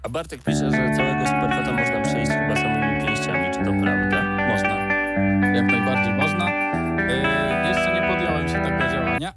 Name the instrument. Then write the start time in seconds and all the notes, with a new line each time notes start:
clean electric guitar
0.47 D2
0.73 A3
0.99 F#4
1.25 C#4
1.51 F#4
1.78 C#4
2.04 D2
2.30 A3
2.56 F#4
2.82 C#4
3.08 F#4
3.34 C#4
3.60 G2
3.86 B3
4.13 G4
4.38 D4
4.65 G4
4.90 D4
5.16 G2
5.43 B3
5.69 G4
5.95 D4
6.21 G4
6.47 D4
6.73 E2
6.98 G3
7.24 E4
7.51 B3
7.77 E4
8.03 B3
8.29 E2
8.55 G3
8.81 E4
9.07 B3